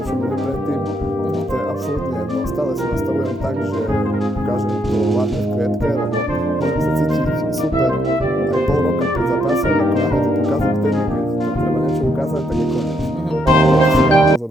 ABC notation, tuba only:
X:1
M:6/8
L:1/8
Q:3/8=125
K:Eb
V:1 name="Tuba" clef=bass
G,,3 G,,3 | G,,3 G,,3 | F,,3 C,,3 | G,,3 G,,3 |
A,,3 A,,3 | A,,3 A,,3 | B,,3 F,,3 | E,,3 B,,,3 |
C,,3 G,,,3 | F,,3 C,,3 | G,,3 G,,3 | A,,3 B,,3 |
E,,3 E,,3 | E,,3 E,,3 | [K:Cdor] E,,3 E,,3 |]